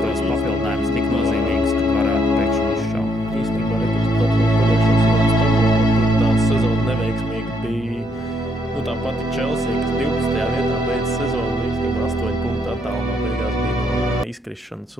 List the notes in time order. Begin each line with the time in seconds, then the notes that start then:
Already playing: C#2 C#4 E4 G#4 E5
2.82 A1 A2 C#4 E4 A4 E5
7.82 E1 E2 B3 G4 E5
12.82 B1 B2 B3 D4 F#4 D5